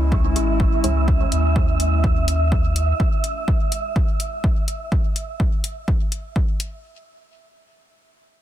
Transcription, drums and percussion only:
0.12 kick loud
0.36 closed hi-hat medium
0.60 kick loud
0.84 closed hi-hat medium
1.08 kick loud
1.32 closed hi-hat medium
1.56 kick loud
1.80 closed hi-hat medium
2.04 kick loud
2.28 closed hi-hat medium
2.52 kick loud
2.76 closed hi-hat medium
3.00 kick loud
3.24 closed hi-hat medium
3.48 kick loud
3.72 closed hi-hat medium
3.96 kick loud
4.20 closed hi-hat medium
4.44 kick loud
4.68 closed hi-hat medium
4.92 kick loud
5.16 closed hi-hat medium
5.40 kick loud
5.64 closed hi-hat medium
5.88 kick loud
6.12 closed hi-hat medium
6.36 kick loud
6.60 closed hi-hat medium

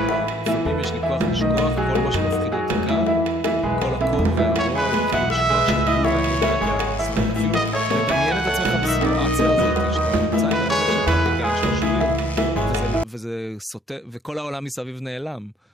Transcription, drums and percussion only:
0.09 high bongo medium
0.27 high bongo soft
0.27 high conga soft
0.27 high timbale medium
0.46 high bongo medium
0.46 high conga medium
0.46 high timbale medium
0.46 low timbale medium
0.66 high bongo soft
0.66 high conga soft
0.84 high bongo medium
0.84 high conga soft
0.84 high timbale medium
1.02 high bongo soft
1.02 high conga soft
1.20 high bongo soft
1.20 low bongo medium
1.20 high conga medium
1.20 high timbale medium
1.20 low timbale medium
1.39 high conga medium
1.57 high bongo medium
1.57 high conga soft
1.57 high timbale loud
1.76 high bongo soft
1.76 high conga soft
1.95 high bongo medium
1.95 high conga loud
1.95 high timbale medium
1.95 low timbale medium
2.14 high bongo soft
2.14 high conga soft
2.14 high timbale medium
2.32 high bongo medium
2.32 high conga soft
2.52 high bongo soft
2.52 high conga soft
2.70 high bongo soft
2.70 low bongo medium
2.70 high conga medium
2.70 high timbale medium
2.70 low timbale medium
2.89 high conga medium
2.89 high timbale medium
3.07 high bongo medium
3.07 high conga soft
3.26 high bongo soft
3.26 high conga soft
3.26 high timbale medium
3.44 high bongo medium
3.44 high conga medium
3.44 high timbale medium
3.44 low timbale medium
3.64 high bongo soft
3.64 high conga soft
3.81 high bongo medium
3.81 high conga soft
3.81 high timbale medium
4.01 high bongo soft
4.01 high conga soft
4.01 high timbale medium
4.13 high timbale medium
4.19 high bongo soft
4.19 low bongo medium
4.19 high conga medium
4.25 low timbale medium
4.37 high conga medium
4.37 low timbale medium
4.56 high bongo medium
4.56 high conga soft
4.56 high timbale medium
4.56 long guiro medium
4.74 high bongo soft
4.74 high conga soft
4.93 high bongo medium
4.93 high conga medium
4.93 high timbale medium
4.93 low timbale medium
4.93 short guiro medium
5.12 high bongo soft
5.12 high conga soft
5.12 high timbale medium
5.12 short guiro medium
5.30 high bongo medium
5.30 high conga soft
5.30 long guiro medium
5.49 high bongo soft
5.68 high bongo soft
5.68 low bongo medium
5.68 high conga medium
5.68 high timbale loud
5.68 low timbale medium
5.68 short guiro medium
5.87 high conga medium
5.87 high timbale medium
5.87 short guiro medium
6.04 high bongo medium
6.04 high conga soft
6.04 long guiro medium
6.23 high bongo soft
6.23 high conga soft
6.23 high timbale medium
6.42 high bongo medium
6.42 high conga medium
6.42 high timbale medium
6.42 low timbale medium
6.42 short guiro medium
6.60 high bongo soft
6.60 high conga soft
6.60 short guiro medium
6.79 high bongo medium
6.79 high conga soft
6.79 high timbale medium
6.79 long guiro medium
6.99 high bongo soft
6.99 high conga soft
7.17 high bongo soft
7.17 low bongo medium
7.17 high conga medium
7.17 high timbale medium
7.17 low timbale medium
7.17 short guiro medium
7.36 high conga medium
7.36 short guiro medium
7.54 high bongo medium
7.54 high timbale medium
7.54 long guiro medium
7.73 high bongo soft
7.73 high conga soft
7.90 high bongo medium
7.90 high conga loud
7.90 high timbale medium
7.90 low timbale medium
7.90 short guiro medium
8.09 high bongo soft
8.09 high conga soft
8.09 high timbale loud
8.09 short guiro medium
8.28 high bongo medium
8.28 high conga soft
8.28 long guiro medium
8.46 high bongo soft
8.46 high conga soft
8.65 high bongo soft
8.65 low bongo medium
8.65 high conga medium
8.65 high timbale medium
8.65 low timbale medium
8.65 short guiro medium
8.83 high timbale medium
8.83 short guiro medium
9.01 high bongo medium
9.01 high timbale medium
9.01 long guiro medium
9.21 high bongo soft
9.21 high conga soft
9.21 high timbale medium
9.39 high bongo medium
9.39 high conga loud
9.39 high timbale medium
9.39 short guiro medium
9.57 high bongo soft
9.57 high conga soft
9.57 low timbale medium
9.57 short guiro medium
9.76 high bongo medium
9.76 high conga soft
9.76 low timbale medium
9.76 long guiro medium
9.95 high bongo soft
9.95 high conga soft
10.13 high bongo soft
10.13 low bongo medium
10.13 high conga medium
10.13 low timbale loud
10.13 short guiro medium
10.32 high conga medium
10.32 low timbale medium
10.32 short guiro medium
10.51 high bongo medium
10.51 high conga soft
10.51 high timbale medium
10.51 long guiro medium
10.70 high bongo soft
10.88 high bongo medium
10.88 high conga loud
10.88 high timbale medium
10.88 low timbale medium
10.88 short guiro medium
11.07 high bongo soft
11.07 high conga soft
11.07 high timbale medium
11.07 short guiro medium
11.26 high bongo medium
11.26 high conga soft
11.26 long guiro medium
11.45 high bongo soft
11.63 high bongo soft
11.63 low bongo medium
11.63 high conga medium
11.63 high timbale medium
11.63 low timbale medium
11.63 short guiro medium
11.82 high conga medium
11.82 high timbale medium
11.82 short guiro medium
12.00 high bongo medium
12.00 high conga soft
12.00 long guiro medium
12.19 high bongo soft
12.19 high conga soft
12.19 high timbale medium
12.37 high bongo medium
12.37 high conga loud
12.37 high timbale medium
12.37 low timbale medium
12.37 short guiro medium
12.56 high bongo soft
12.56 high conga soft
12.56 short guiro medium
12.75 high bongo medium
12.75 high conga soft
12.75 high timbale medium
12.75 long guiro medium
12.93 high bongo soft

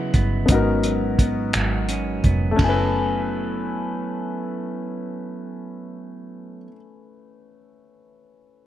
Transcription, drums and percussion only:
0.14 kick medium
0.14 closed hi-hat soft
0.48 kick loud
0.48 closed hi-hat medium
0.84 closed hi-hat soft
1.19 kick medium
1.19 closed hi-hat soft
1.53 finger snap medium
1.53 closed hi-hat medium
1.89 closed hi-hat soft
2.24 kick medium
2.24 closed hi-hat soft
2.59 kick medium
2.59 ride medium

